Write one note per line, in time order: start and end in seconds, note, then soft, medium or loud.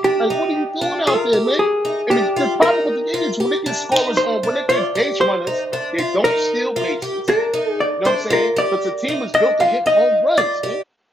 0.04 0.20 D4 medium
0.04 1.07 G4 medium
0.30 0.62 D#4 medium
0.81 0.97 D4 medium
1.07 1.23 F4 medium
1.07 1.59 A#4 medium
1.33 1.65 G4 medium
1.59 2.10 G#4 medium
1.85 2.01 D#4 medium
2.10 2.27 D4 medium
2.10 2.62 G4 medium
2.36 2.52 F4 medium
2.62 2.94 D#4 medium
2.62 4.22 A#4 medium
3.14 3.30 F4 medium
3.40 3.56 G4 medium
3.66 3.82 D4 medium
3.92 4.23 D#4 medium
4.17 4.65 C5 medium
4.43 4.59 D4 medium
4.69 4.85 F4 medium
4.69 5.17 D5 medium
4.95 5.27 G4 medium
5.21 6.27 C5 medium
5.47 5.63 D#4 medium
5.73 5.89 D4 medium
5.99 6.14 F4 medium
6.24 6.56 D#4 medium
6.24 6.98 A#4 medium
6.76 6.92 F4 medium
7.02 7.18 G4 medium
7.28 7.44 D4 medium
7.28 7.72 A#4 medium
7.54 7.85 D#4 medium
7.72 7.82 G#4 medium
7.80 8.04 D5 medium
8.05 8.21 D4 medium
8.05 8.13 C5 medium
8.30 8.47 F4 medium
8.30 8.59 A#4 medium
8.56 8.88 G4 medium
8.56 9.31 D5 medium
9.08 9.24 D#4 medium
9.34 9.50 D4 medium
9.34 9.60 D#5 medium
9.60 9.76 F4 medium
9.60 9.86 F5 medium
9.86 10.18 D#4 medium
9.86 10.37 D#5 medium
10.38 10.54 F4 medium
10.38 10.84 D5 medium
10.63 10.79 G4 medium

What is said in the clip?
Like, what are you doing out there, man? And the, the problem with the Yankees, when they get scorers on, when they get base runners, they don't steal bases. You know what I'm saying? Because the team is built to hit home runs, man.